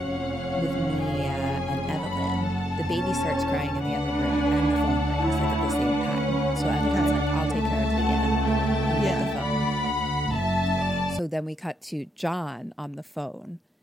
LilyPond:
<<
  \new Staff \with { instrumentName = "Violin section" } { \time 4/4 \key d \lydian \tempo 4 = 64 fis''4 gis''4 b''8 a''4. | fis''4 fis''2. | a''4 a''4 b''4 a''4 | }
  \new Staff \with { instrumentName = "Violin section" } { \time 4/4 \key d \lydian << { eis''4 eis''8 gis''8 fis''4 a''4 | fis''8 gis''8 a''4 fis''4 fis''4 | a''4 g''4 fis''4 a''4 | } \\ { cis''4 gis'4 a'4 cis''4 | b'4 a'8 cis''8 b'4 a'8 d''8 | e''8 fis''8 e''4 d''8 fis''8 e''8 d''8 | } >> }
  \new Staff \with { instrumentName = "Viola section" } { \time 4/4 \key d \lydian cis'2~ cis'8 r8 cis'4 | d'4. e'8 d'8 cis'8 d'4 | a2~ a8 r4. | }
  \new Staff \with { instrumentName = "Cello section" } { \clef bass \time 4/4 \key d \lydian eis,2 fis,4 e,4 | d,1 | cis,2 d,4 fis,4 | }
  \new Staff \with { instrumentName = "Double bass section" } { \clef bass \time 4/4 \key d \lydian eis,,2 fis,,4 e,,4 | d,1 | cis,2 d,4 fis,,4 | }
>>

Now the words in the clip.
with Mia and Evelyn. The baby starts crying in the other room, and the phone rings like at the same time. So Evelyn's Okay. like, "I'll take care of Leah. You Yeah. get the phone." So then we cut to John on the phone.